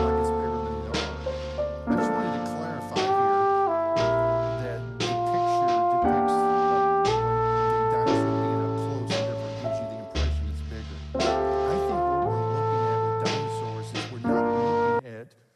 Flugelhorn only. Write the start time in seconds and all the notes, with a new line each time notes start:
Already playing: A4
2.97 G4
3.67 E4
5.02 F4
6.05 G4
7.08 A4
11.21 G4
11.92 F4
12.26 A4
14.30 A#4